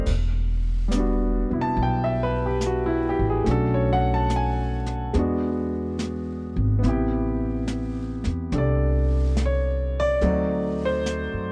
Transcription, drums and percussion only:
0.06 brush sweep soft
0.06 kick medium
0.06 snare soft
0.06 crash medium
0.91 snare soft
0.91 hi-hat pedal medium
1.76 brush sweep soft
2.61 snare soft
2.61 hi-hat pedal medium
3.46 brush sweep soft
3.46 snare soft
4.30 snare medium
4.30 hi-hat pedal medium
4.86 snare soft
5.14 brush sweep soft
5.14 snare soft
5.99 snare soft
5.99 hi-hat pedal medium
6.84 brush sweep soft
6.84 snare soft
7.68 snare medium
7.68 hi-hat pedal medium
8.24 snare soft
8.52 brush sweep soft
8.52 snare soft
9.37 snare soft
9.37 hi-hat pedal soft
10.21 brush sweep soft
10.21 snare soft
11.06 snare medium
11.06 hi-hat pedal medium

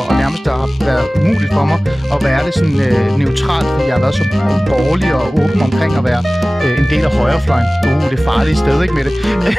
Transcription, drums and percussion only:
0.10 high conga loud
0.10 high timbale loud
0.10 long guiro loud
0.45 cowbell loud
0.45 long guiro medium
0.63 high conga soft
0.80 high conga medium
0.80 short guiro medium
0.97 short guiro medium
1.15 cowbell medium
1.15 high conga soft
1.15 low conga medium
1.15 long guiro medium
1.33 high conga medium
1.51 high conga medium
1.51 short guiro medium
1.68 short guiro medium
1.86 cowbell loud
1.86 low conga medium
1.86 long guiro medium
2.03 high conga soft
2.20 high conga medium
2.20 short guiro medium
2.38 short guiro medium
2.56 cowbell medium
2.56 high conga soft
2.56 low conga medium
2.56 long guiro medium
2.73 high conga medium
2.90 high conga medium
2.90 low conga medium
2.90 short guiro medium
3.09 short guiro medium
3.26 cowbell loud
3.26 long guiro medium
3.44 high conga soft
3.61 high conga medium
3.61 short guiro medium
3.79 short guiro medium
3.96 cowbell medium
3.96 high conga soft
3.96 low conga medium
3.96 long guiro medium
4.13 high conga medium
4.31 high conga medium
4.31 short guiro medium
4.49 high conga medium
4.49 short guiro medium
4.66 cowbell loud
4.66 high timbale medium
4.66 long guiro medium
4.78 high timbale medium
4.84 high conga soft
5.02 high conga medium
5.02 high timbale medium
5.02 short guiro medium
5.14 high timbale medium
5.19 short guiro medium
5.25 low timbale medium
5.36 cowbell medium
5.36 high conga medium
5.36 low timbale medium
5.36 long guiro medium
5.49 low timbale medium
5.60 low timbale medium
5.72 low timbale medium
5.72 short guiro medium
5.89 low conga medium
5.89 short guiro medium
5.96 low timbale medium
6.07 cowbell loud
6.07 long guiro medium
6.25 high conga soft
6.42 high conga medium
6.42 short guiro medium
6.59 short guiro medium
6.77 cowbell medium
6.77 high conga soft
6.77 low conga medium
6.77 long guiro medium
6.95 high conga medium
7.12 high conga medium
7.12 short guiro medium
7.30 short guiro medium
7.47 cowbell loud
7.47 low conga medium
7.47 long guiro medium
7.66 high conga soft
7.83 high conga medium
7.83 short guiro medium
8.00 short guiro medium
8.17 cowbell medium
8.17 high conga soft
8.17 low conga medium
8.17 long guiro medium
8.35 high conga medium
8.52 high conga medium
8.52 low conga medium
8.52 short guiro medium
8.70 short guiro medium
8.88 cowbell loud
8.88 long guiro medium
9.06 high conga soft
9.23 high conga medium
9.23 short guiro medium
9.41 short guiro medium

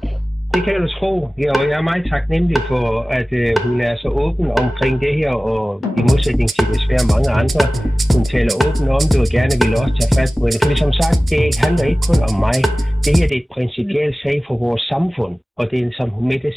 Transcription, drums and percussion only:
0.54 cross-stick medium
1.55 cross-stick medium
2.56 cross-stick medium
3.56 cross-stick medium
4.57 cross-stick medium
4.82 cross-stick medium
5.83 high tom medium
5.98 mid tom medium
6.08 kick loud
6.08 mid tom medium
6.08 shaker medium
6.23 shaker soft
6.48 shaker medium
6.59 kick loud
6.59 cross-stick loud
6.59 shaker medium
6.73 shaker soft
6.99 shaker medium
7.09 kick loud
7.09 shaker medium
7.24 shaker soft
7.34 mid tom medium
7.49 shaker medium
7.60 kick loud
7.60 cross-stick loud
7.60 shaker medium
7.74 mid tom medium
7.74 shaker soft
7.99 shaker medium
8.10 kick loud
8.10 mid tom medium
8.10 shaker medium
8.25 shaker soft
8.50 shaker medium
8.61 kick loud
8.61 cross-stick loud
8.61 shaker medium
8.75 shaker soft
9.00 shaker medium
9.11 kick loud
9.11 shaker medium
9.25 shaker soft
9.36 mid tom medium
9.51 shaker medium
9.61 kick loud
9.61 cross-stick loud
9.61 shaker medium
9.75 mid tom medium
9.75 shaker soft
10.01 shaker medium
10.12 kick loud
10.12 mid tom medium
10.12 shaker medium
10.26 shaker soft
10.52 shaker medium
10.62 kick loud
10.62 cross-stick loud
10.62 shaker medium
10.77 shaker soft
11.02 shaker medium
11.13 kick loud
11.13 shaker medium
11.27 shaker soft
11.38 mid tom medium
11.52 shaker medium
11.63 kick loud
11.63 cross-stick loud
11.63 shaker medium
11.77 mid tom medium
11.77 shaker soft
12.03 shaker medium
12.13 kick loud
12.13 mid tom medium
12.13 shaker medium
12.28 shaker soft
12.53 shaker medium
12.64 kick loud
12.64 cross-stick loud
12.64 shaker medium
12.78 shaker soft
13.04 shaker medium
13.14 kick loud
13.14 shaker medium

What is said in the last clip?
Det kan du tro. Ja, og jeg er meget taknemmelig for, at øh, hun er så åben omkring det her, og i modsætning til desværre mange andre, hun taler åbent om det, og gerne vil også tage fat på det. Fordi som sagt, det handler ikke kun om mig. Det her det er et principielt sag for vores samfund, og det er, som Mette